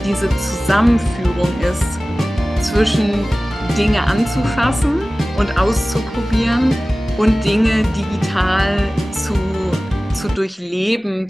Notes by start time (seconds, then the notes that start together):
Already playing: C3 G3 A#3 C4 D#4 G4 A#4 D5
0.12 A#1 A#3 D#4 A4 A#4, open hi-hat, ride
0.31 C2 C3 G3 A#3 D#4 A#4 C5, kick, hi-hat pedal, ride
0.49 A#3 D#4 A4 A#4, ride
0.59 C2
0.67 D#2 G3 A#3 D#4 G4 A#4, snare, ride
0.86 D#2 A#3 D#4 F4 A#4, kick, ride
1.04 C3 G3 A#3 D#4 A#4, kick, ride
1.24 C2 A#3 D#4 A4 A#4, kick, ride
1.43 G3 A#3 D#4 A#4, snare, ride
1.62 D2 A#3 D#4 A#4 D5, kick, open hi-hat, ride
1.80 D#2 D#3 G3 A#3 D4 D#4 G4 A#4, kick, hi-hat pedal, ride
2.00 A#3 D4 G4 A4, ride
2.09 F2
2.18 G2 G3 A#3 D4 G4 D5, snare, ride
2.36 D#2 A#3 D4 F4 G4, kick, ride
2.56 D#3 G3 A#3 D4 G4 F5, kick, ride
2.74 D2 A#3 D4 G4, kick, snare, ride
2.86 D#5
2.93 G3 A#3 D4 G4 D5, snare, ride
3.12 A1 A#3 D4 G4 A4, open hi-hat, ride
3.24 C5
3.31 A#1 A#2 D3 F3 A3 A#3 D4 F4 A4 A#4 D5, kick, hi-hat pedal, ride
3.50 F3 A#3 D4 A4 F5, ride
3.60 A#1
3.68 D2 F3 A#3 D4 G4 A4, snare, ride
3.87 D2 F3 A#3 D4 F4 A4, kick, ride
4.06 A#2 D3 F3 A#3 D4 A4, kick, snare
4.17 snare
4.24 A#1 F3 A#3 D4 A4
4.35 high tom
4.43 F3 A#3 D4 A4 A#4, mid tom
4.62 A#1 F3 A#3 D4 A4 D5, floor tom
4.73 floor tom
4.81 C2 C3 G3 A#3 D#4 A#4, kick, ride
5.00 A#3 D#4 A4 A#4, ride
5.10 D2
5.19 D#2 G3 A#3 D#4 G4 A#4 C5, snare, ride
5.38 C2 A#3 D#4 F4 A#4, kick, ride
5.57 A#1 C3 G3 A#3 D#4 A#4, kick, ride
5.76 C2 A#3 D#4 G4 A#4, kick, ride
5.94 G3 A#3 D#4 A#4, snare, ride
6.14 A#1 A#3 D#4 A4 A#4, open hi-hat, ride
6.32 C2 C3 G3 A#3 D#4 A#4 C5, kick, hi-hat pedal, ride
6.51 A#3 D#4 A4 A#4 C5, ride
6.61 D#2
6.70 D#2 G3 A#3 D#4 G4 A#4 D#5, snare, ride
6.89 C2 A#3 D#4 F4 A#4, kick, ride
7.08 C3 G3 A#3 D#4 A#4, kick, ride
7.27 C2 A#3 D#4 A4 A#4, kick, ride
7.45 G3 A#3 D#4 A#4, snare, ride
7.64 D2 A#3 D#4 A#4 D5, kick, open hi-hat, ride
7.83 D#2 D#3 G3 A#3 D4 A#4, kick, hi-hat pedal, ride
8.02 A#3 D4 A4 A#4, ride
8.12 F2
8.21 G2 G3 A#3 D4 G4 A#4, snare, ride
8.39 D#2 A#3 D4 F4 A#4, kick, ride
8.59 D#3 G3 A#3 D4 A#4, kick, ride
8.77 D2 A#3 D4 G4 A#4, kick, ride
8.96 G3 A#3 D4 A#4, snare, ride
9.15 D2 A#3 D4 A4 A#4, open hi-hat, ride
9.34 D#2 D#3 G3 A#3 D4 A#4, kick, hi-hat pedal, ride
9.53 A#3 D4 A4 A#4, ride
9.63 D#2
9.71 G2 G3 A#3 D4 A#4, snare, ride
9.90 G2 A#3 D4 G4 A#4, kick, ride
10.10 D#3 G3 A#3 D4 A#4, kick, ride
10.28 D#2 A#3 D4 A4 A#4, kick, ride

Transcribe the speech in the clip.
diese Zusammenführung ist zwischen Dinge anzufassen und auszuprobieren und Dinge digital zu, zu durchleben,